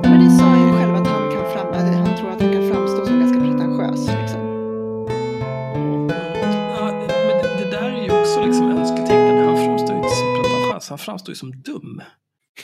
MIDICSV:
0, 0, Header, 1, 2, 480
1, 0, Start_track
1, 0, Tempo, 670391
1, 35, Time_signature, 6, 3, 24, 8
1, 7674, End_track
2, 0, Start_track
2, 0, Title_t, "Steel-string acoustic guitar"
2, 0, Program_c, 0, 25
2, 27, Note_on_c, 0, 59, 100
2, 37, Note_on_c, 0, 53, 83
2, 277, Note_on_c, 0, 60, 107
2, 511, Note_off_c, 0, 59, 0
2, 517, Note_on_c, 0, 57, 70
2, 742, Note_off_c, 0, 60, 0
2, 750, Note_on_c, 0, 60, 91
2, 754, Note_off_c, 0, 53, 0
2, 757, Note_on_c, 0, 50, 74
2, 993, Note_off_c, 0, 50, 0
2, 996, Note_on_c, 0, 52, 60
2, 1235, Note_off_c, 0, 52, 0
2, 1242, Note_on_c, 0, 53, 64
2, 1446, Note_off_c, 0, 57, 0
2, 1471, Note_on_c, 0, 57, 96
2, 1472, Note_off_c, 0, 60, 0
2, 1478, Note_off_c, 0, 53, 0
2, 1712, Note_off_c, 0, 57, 0
2, 1721, Note_on_c, 0, 55, 96
2, 1958, Note_on_c, 0, 60, 64
2, 2192, Note_off_c, 0, 55, 0
2, 2195, Note_on_c, 0, 59, 84
2, 2434, Note_on_c, 0, 50, 64
2, 2913, Note_off_c, 0, 50, 0
2, 2914, Note_off_c, 0, 59, 0
2, 2914, Note_on_c, 0, 45, 85
2, 2922, Note_on_c, 0, 57, 115
2, 3629, Note_off_c, 0, 45, 0
2, 3631, Note_on_c, 0, 47, 71
2, 3651, Note_on_c, 0, 69, 87
2, 3870, Note_off_c, 0, 47, 0
2, 3873, Note_on_c, 0, 48, 56
2, 4113, Note_off_c, 0, 48, 0
2, 4114, Note_on_c, 0, 50, 60
2, 4354, Note_off_c, 0, 50, 0
2, 4355, Note_off_c, 0, 60, 0
2, 4357, Note_off_c, 0, 57, 0
2, 4359, Note_on_c, 0, 52, 75
2, 4362, Note_off_c, 0, 69, 0
2, 4363, Note_on_c, 0, 71, 87
2, 4544, Note_on_c, 0, 69, 73
2, 4590, Note_off_c, 0, 71, 0
2, 4594, Note_off_c, 0, 69, 0
2, 4596, Note_on_c, 0, 56, 64
2, 4601, Note_on_c, 0, 71, 88
2, 4842, Note_off_c, 0, 56, 0
2, 4845, Note_on_c, 0, 56, 50
2, 5072, Note_off_c, 0, 52, 0
2, 5075, Note_off_c, 0, 71, 0
2, 5075, Note_on_c, 0, 52, 70
2, 5078, Note_on_c, 0, 72, 99
2, 5316, Note_off_c, 0, 72, 0
2, 5321, Note_on_c, 0, 71, 83
2, 5549, Note_off_c, 0, 56, 0
2, 5558, Note_on_c, 0, 56, 41
2, 5765, Note_off_c, 0, 52, 0
2, 5767, Note_off_c, 0, 56, 0
2, 5790, Note_on_c, 0, 52, 70
2, 5794, Note_off_c, 0, 71, 0
2, 5797, Note_on_c, 0, 68, 84
2, 6035, Note_on_c, 0, 59, 57
2, 6277, Note_on_c, 0, 64, 49
2, 6505, Note_off_c, 0, 68, 0
2, 6510, Note_on_c, 0, 47, 72
2, 6514, Note_on_c, 0, 68, 95
2, 6749, Note_off_c, 0, 64, 0
2, 6757, Note_on_c, 0, 64, 46
2, 7183, Note_on_c, 0, 72, 64
2, 7203, Note_off_c, 0, 47, 0
2, 7203, Note_off_c, 0, 52, 0
2, 7207, Note_off_c, 0, 64, 0
2, 7233, Note_off_c, 0, 72, 0
2, 7233, Note_on_c, 0, 47, 69
2, 7234, Note_off_c, 0, 68, 0
2, 7238, Note_on_c, 0, 71, 94
2, 7464, Note_off_c, 0, 71, 0
2, 7468, Note_off_c, 0, 59, 0
2, 7471, Note_on_c, 0, 59, 63
2, 7475, Note_on_c, 0, 71, 110
2, 7674, Note_off_c, 0, 47, 0
2, 7674, Note_off_c, 0, 59, 0
2, 7674, Note_off_c, 0, 71, 0
2, 7674, End_track
0, 0, End_of_file